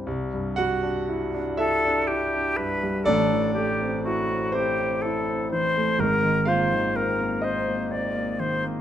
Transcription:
<<
  \new Staff \with { instrumentName = "Flute" } { \time 6/8 \key a \dorian \tempo 4. = 41 r4. a'8 g'8 b'8 | a'8 g'8 fis'8 g'8 a'8 c''8 | bes'8 c''8 bes'8 c''8 d''8 c''8 | }
  \new Staff \with { instrumentName = "Grand piano" } { \time 6/8 \key a \dorian r8 <fis' fis''>4 <e' e''>4. | <d' d''>4. <c' c''>4. | r8 <f' f''>4 <ees' ees''>4. | }
  \new Staff \with { instrumentName = "Grand piano" } { \time 6/8 \key a \dorian c,16 g,16 g16 d'16 e'16 d'8 d'16 e'16 d'16 g,16 g16 | <a,, a,>16 e16 a16 c'16 e'16 c'16 e'16 c'16 e'16 c'16 e16 a16 | <aes,, aes,>16 ees16 bes16 ees16 c'16 bes16 c'16 bes16 c'16 bes16 ees16 bes16 | }
>>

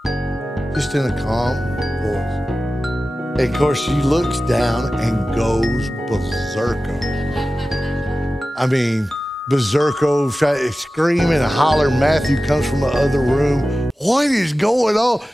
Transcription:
<<
  \new Staff \with { instrumentName = "Glockenspiel" } { \time 4/4 \key fis \major \tempo 4 = 86 gis'''4 fis'''4 fis'''8 gis'''4 r8 | eis'''4 dis'''4 dis'''8 eis'''4 r8 | ais'''4 gis'''4 ais'''4 gis'''4 | eis'''4 dis'''4 cis'''4. r8 |
fis'''8. gis'''8. ais'''4 gis'''4 r8 | }
  \new Staff \with { instrumentName = "Grand piano" } { \time 4/4 \key fis \major <cis' gis' ais' fis''>8 <cis' gis' ais' dis''>8 <cis' gis' ais' fis''>8 <cis' gis' ais' fis''>8 <cis' gis' ais' fis''>8 <cis' gis' ais' fis''>8 <cis' gis' ais' eis''>8 <dis' fis' b' fis''>8~ | <dis' fis' b' fis''>8 <dis' fis' b' fis''>8 <dis' fis' b' fis''>8 <dis' fis' b' fis''>8 <dis' fis' b' eis''>8 <dis' fis' b' fis''>8 <dis' fis' b' fis''>8 <cis' gis' ais' fis''>8~ | <cis' gis' ais' fis''>8 <cis' gis' ais' fis''>8 <cis' gis' ais' fis''>8 <cis' gis' ais' fis''>8 <cis' gis' ais' fis''>8 <cis' gis' ais' gis''>8 <cis' gis' ais' cis''>8 <cis' gis' ais' fis''>8 | r1 |
<cis' fis' gis' ais' fis''>8 <cis' fis' gis' ais' fis''>8 <cis' fis' gis' ais' gis''>8 <cis' fis' gis' ais' cis''>8 <cis' fis' gis' ais' gis''>8 <cis' fis' gis' ais' fis''>8 <cis' fis' gis' ais' eis''>8 <dis' fis' b'>8 | }
  \new Staff \with { instrumentName = "Grand piano" } { \clef bass \time 4/4 \key fis \major cis4. r2 <b, fis>8~ | <b, fis>4 r2 r8 cis8~ | cis4 r2. | r1 |
cis4. r2 <b, fis>8 | }
  \new Staff \with { instrumentName = "Analog synth pad" } { \clef bass \time 4/4 \key fis \major << { fis'2.~ fis'8 fis'8~ | fis'1~ | fis'1 | r1 |
fis'1 | } \\ { <ais, gis>2.~ <ais, gis>8 <dis b>8~ | <dis b>2.~ <dis b>8 <ais, gis>8~ | <ais, gis>1 | r1 |
<ais, gis>2.~ <ais, gis>8 <dis b>8 | } >> }
  \new Staff \with { instrumentName = "Picked electric bass" } { \clef bass \time 4/4 \key fis \major fis,,8 r16 fis,,8 r16 fis,,8 fis,,8 eis,,8 fis,,8 b,,8~ | b,,8 r16 b,,8 r16 b,,8 b,,8 b,,8 b,,8 fis,,8~ | fis,,8 r16 fis,,8 r16 fis,,8 fis,,8 fis,,8 fis,,8 fis,,8 | r1 |
fis,,8 r16 fis,,16 fis,,8 fis,,8 fis,,8 fis,,8 gis,,8 b,,8 | }
>>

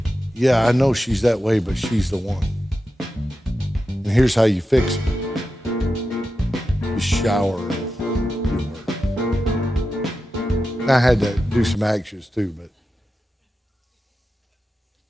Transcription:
<<
  \new Staff \with { instrumentName = "Clean electric guitar" } { \time 4/4 \key g \minor \tempo 4 = 102 r1 | r1 | <bes f' a'>16 r8 <bes f' a'>16 r8 <bes f' bes'>16 <bes f' a'>16 r16 <bes f' bes'>16 r4 <bes f' a'>16 r16 | <bes f' a'>16 r8 <bes f' bes'>16 r8 <bes f' bes'>16 <bes f' a'>16 r16 <bes f' bes'>16 r4 <bes f' bes'>16 r16 |
<bes f' a'>16 r8 <bes f' a'>16 r8 <bes f' bes'>16 <bes f' a'>16 r16 <bes f' bes'>16 r4 <bes f' a'>16 r16 | }
  \new Staff \with { instrumentName = "Tine electric piano" } { \time 4/4 \key g \minor << { r1 | r1 | r1 | r2. d''8 bes'8 |
r1 | } \\ { r1 | r1 | <bes d' f' a'>16 r16 <bes d' f' a'>8 r8 <bes d' f' a'>4 r4. | <bes d' f' a'>8 r8 <bes d' f' a'>16 r16 <bes d' f' aes' a'>4 r4 <bes d' f' a'>16 r16 |
<bes d' f' a'>16 r16 <bes d' f' a'>8 r8 <a bes d' f' a'>4 r4. | } >> }
  \new Staff \with { instrumentName = "Fingered electric bass" } { \clef bass \time 4/4 \key g \minor g,,8 r16 bes,,16 r16 bes,,16 r16 c,16 r8. bes,,16 r16 f,,16 r16 fis,,16 | g,,8 r8. d,16 r16 bes,,16 g,,16 r16 g,16 r4 r16 | g,,8. r4 f,,16 r8. bes,,16 r16 g,,16 f,,16 fis,,16 | g,,8. r4 c,16 r16 d,8 r8 g,16 r16 fis,,16 |
g,,8. r4 f,,16 r8. bes,,16 r16 g,,16 f,,16 fis,,16 | }
  \new DrumStaff \with { instrumentName = "Drums" } \drummode { \time 4/4 <hh bd>16 hh16 hh16 hh16 <hh sn>8 <hh sn>16 <hh bd>16 hh8 hh16 <hh bd sn>16 <hh sn>16 bd16 hh16 <hh sn>16 | <hh bd>8 <hh bd>16 hh16 <hh sn>8 <hh sn>16 <hh bd>16 hh16 <bd sn>16 hh16 <hh sn>16 <cymc bd>4 | <cymc bd>16 hh16 <hh bd>16 hh16 sn8 <hh sn>16 <hh bd>16 hh16 <hh sn>16 hh16 <hh bd sn>16 sn16 <hh bd>16 hh16 <hh sn>16 | <hh bd>16 hh16 hh16 hh16 sn8 hho16 <hh bd>16 hh16 <hh bd sn>16 hh16 <hh sn>16 sn16 bd16 hh16 <hh bd sn>16 |
<hh bd>16 hh16 <hh bd>16 hh16 sn8 <hh sn>16 <hh bd>16 hh16 <hh sn>16 hh16 <hh bd sn>16 sn16 bd16 hh16 <hh sn>16 | }
>>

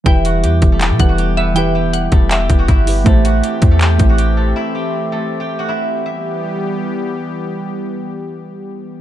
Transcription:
<<
  \new Staff \with { instrumentName = "Synth pluck" } { \time 4/4 \key e \minor \tempo 4 = 160 g''2~ g''8 fis''4 e''8 | g''4 fis''4 e''2 | r1 | r1 |
r1 | r1 | }
  \new Staff \with { instrumentName = "Guzheng" } { \time 4/4 \key e \minor <e' e''>8 <fis' fis''>8 <g' g''>8. <a a'>16 <g' g''>8. <fis' fis''>16 <g' g''>8 <b b'>8 | <e' e''>8 <g' g''>4 <a a'>8. <g' g''>8 <fis' fis''>16 <e' e''>4 | <a a'>8 <fis' fis''>8 <g' g''>8. <a a'>16 <g' g''>8. <fis' fis''>16 <g' g''>8 <a a'>8 | <e' e''>8 <g' g''>4 <a a'>8. <g' g''>8 <fis' fis''>16 <e' e''>4 |
e''2. r4 | r1 | }
  \new Staff \with { instrumentName = "Synth keys" } { \time 4/4 \key e \minor <e e' g' b'>4 r8 <e e' g' b'>8. r16 <e e' g' b'>4 r8 | <e e' g' b'>4. r4 <e e' g' b'>8. r16 <e e' g' b'>8 | <a e' g' c''>4 r8 <a e' g' c''>8. r16 <a e' g' c''>4 r8 | r1 |
r1 | r1 | }
  \new Staff \with { instrumentName = "Analog synth pad" } { \time 4/4 \key e \minor << { g'1~ | g'1~ | g'1~ | g'1 |
<e g b g'>1~ | <e g b g'>1 | } \\ { <e g b>1~ | <e g b>1 | <e a c'>1~ | <e a c'>1 |
r1 | r1 | } >> }
  \new Staff \with { instrumentName = "808-style bass" } { \clef bass \time 4/4 \key e \minor e,,4 e,8 e,,8. b,16 e,,4.~ | e,,4. e,,4 e,,8 g,,4 | a,,4 r8 e,4 a,,4. | r1 |
r1 | r1 | }
  \new DrumStaff \with { instrumentName = "Drums" } \drummode { \time 4/4 <hh bd>8 hh8 hh8 <hh bd>8 <hc hh>8 <hh bd>8 hh4 | hh4 hh8 <hh bd>8 <hc hh>8 <hh bd>8 <hh bd>8 hho8 | <hh bd>8 hh8 hh8 <hh bd>8 <hc hh>8 <hh bd>8 hh4 | r4 r4 r4 r4 |
r4 r4 r4 r4 | r4 r4 r4 r4 | }
>>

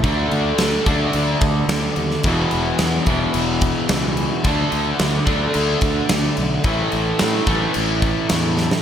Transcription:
<<
  \new Staff \with { instrumentName = "Overdriven electric guitar" } { \clef bass \time 4/4 \key d \major \tempo 4 = 109 <d a d'>4. <d a d'>2~ <d a d'>8 | <e, b, e>4. <e, b, e>2~ <e, b, e>8 | <d a d'>4. <d a d'>2~ <d a d'>8 | <a, e a>4. <a, e a>2~ <a, e a>8 | }
  \new Staff \with { instrumentName = "Fingered electric bass" } { \clef bass \time 4/4 \key d \major d,8 d,8 d,8 d,8 d,8 d,8 d,8 dis,8 | e,,8 e,,8 e,8 e,,8 e,,4 cis,4 | d,8 d,8 d,8 d,8 d,8 d,8 d,8 b,,8 | a,,8 a,,8 a,8 a,,8 a,,4 e,4 | }
  \new DrumStaff \with { instrumentName = "Drums" } \drummode { \time 4/4 <cymc bd>8 cymc8 <cymc sn>8 <cymc bd>8 cymc8 <cymc bd>8 <cymc sn>8 cymc16 sn16 | <cymc bd>8 cymc8 <cymc sn>8 <cymc bd>8 cymc8 <cymc bd>8 <cymc sn>8 cymc8 | <cymc bd>8 cymc8 <cymc sn>8 <cymc bd>8 cymc8 <cymc bd>8 <cymc sn>8 cymc8 | <cymc bd>8 cymc8 <cymc sn>8 <cymc bd>8 cymc8 <cymc bd>8 <cymc sn>8 sn16 sn16 | }
>>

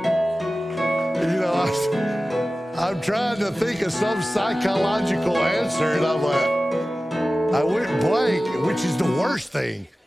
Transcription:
\new Staff \with { instrumentName = "Nylon-string guitar" } { \time 3/4 \key e \major \tempo 4 = 77 << { <gis' e''>8 <fis' dis''>8 <e' cis''>8 <dis' b'>8 <cis' a'>8 <b gis'>8 | <e' b'>2~ <e' b'>8 r8 | <b gis'>8. <e' cis''>16 <e' b'>16 <e' cis''>16 <fis' dis''>8 <e' cis''>8 <dis' b'>8 | <dis' a'>8. <b gis'>16 <dis' a'>8. <cis' ais'>16 <dis' b'>4 | } \\ { e,8 e8 b,8 e8 cis8 <e gis>8 | b,8 e8 gis8 e8 b,8 <dis b>8 | e,8 e8 b,8 e8 b,8 e8 | e,8 fis8 b,8 fis8 b,8 fis8 | } >> }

